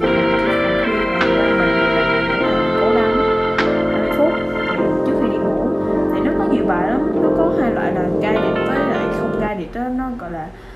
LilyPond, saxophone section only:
\new Staff \with { instrumentName = "Saxophone section" } { \time 6/8 \key f \mixolydian \tempo 4. = 51 << { bes'8 d''8 c''8 bes'4. | a'2 r4 | r2. | r2. | } \\ { e'4. e'4. | <c' ees'>2 r4 | r2. | r2. | } >> }